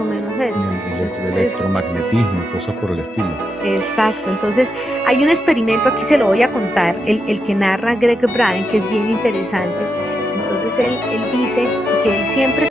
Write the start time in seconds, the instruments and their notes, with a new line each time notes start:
Already playing: grand piano A2 E4 A4 C#5, viola D#3, cello D#4, violin D#4
0.06 grand piano E4 A4 C#5
0.17 viola C#3, cello C#4, violin C#4
0.28 viola A3, grand piano E4 A4 C#5, cello A4, violin A4
0.48 viola G#3, grand piano E4 A4 C#5, violin G#4, cello G#4
0.70 grand piano A2, viola B3, cello A4, violin D#5
0.91 grand piano D#4 F#4 B4
1.02 cello B4
1.10 grand piano D#4 F#4 B4, cello A4
1.32 grand piano D#4 F#4 B4, cello C#5
1.53 grand piano D#4 F#4 B4, cello D#5
1.74 grand piano D#4 F#4 B4, cello C#5
1.94 grand piano G#2, cello B4, violin E5
2.15 grand piano E4 B4, cello G#4
2.36 grand piano E4 B4, cello F#4
2.57 grand piano E4 B4
2.67 cello E4
2.77 grand piano E4 B4
2.98 grand piano E4 B4
3.18 grand piano B1, viola D4, cello G#4
3.39 grand piano D4 E4 B4, cello G#4
3.60 grand piano D4 E4 B4, cello B4
3.80 grand piano D4 E4 B4, cello D5
4.01 grand piano D4 E4 B4, cello B4
4.23 grand piano D4 E4 B4, cello G#4
4.42 grand piano A1, viola C#4, cello A4, violin E5
4.64 grand piano C#4 E4 C#5
4.75 cello B4
4.85 grand piano C#4 E4 C#5, cello C#5
5.06 grand piano C#4 E4 C#5
5.27 grand piano C#4 E4 C#5
5.48 grand piano C#4 E4 C#5
5.68 grand piano D2, viola A3, cello G#4, violin D5
5.90 grand piano D4 F#4 A4
6.01 cello F#4
6.11 grand piano D4 F#4 A4, cello E4
6.32 grand piano D4 F#4 A4, cello D4
6.53 grand piano D4 F#4 A4, cello F#4
6.75 grand piano D4 F#4 A4
6.87 cello D4
6.97 grand piano E2, cello C#4, violin E5
7.19 grand piano C#4 E4 A4
7.40 viola G#3, grand piano C#4 E4 A4
7.63 grand piano C#4 E4 A4
7.74 viola A3
7.84 grand piano E2, viola G#3
8.05 grand piano B3 E4 G#4, viola B3
8.27 grand piano A1 A2, cello F#4, viola F#4, violin F#5
8.48 grand piano C#4 E4 A4, cello E4, violin E5
8.70 grand piano A1 A2, cello C#4, violin C#5
8.81 cello B3, violin B4
8.91 cello A3, grand piano C#4 E4 A4, violin A4
9.12 grand piano A1 A2, cello B3, viola E4, violin B4
9.33 grand piano C#4 E4 A4, cello C#4, violin C#5
9.54 grand piano G#1 G#2, cello D4, viola G#4, violin D5
9.76 grand piano B3 E4 B4
9.97 grand piano G#1 G#2, viola F#4
10.18 grand piano B3 E4 B4
10.39 grand piano G#1 G#2, viola E4
10.61 grand piano B3 E4 B4
10.80 grand piano A1 A2, viola C#4, cello F#4, violin F#5
11.02 grand piano C#4 E4 A4, cello E4, violin E5
11.22 grand piano A1 A2, cello C#4, viola F#4, violin C#5
11.33 cello B3, violin B4
11.43 cello A3, grand piano C#4 E4 A4, violin A4
11.64 grand piano A1 A2, cello C#4, violin C#5
11.85 grand piano C#4 E4 A4, cello D4, violin D5
12.06 grand piano C#2 C#3, cello E4, viola E4, violin E5
12.28 grand piano C#4 E4 A4
12.48 grand piano C#2 C#3, viola A4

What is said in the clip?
o menos eso. El, electromagnetismo, cosas por el estilo. Exacto, entonces hay un experimento, aquí se lo voy a contar, el, que narra Greg Braden, que es bien interesante. Entonces él, él dice que él siempre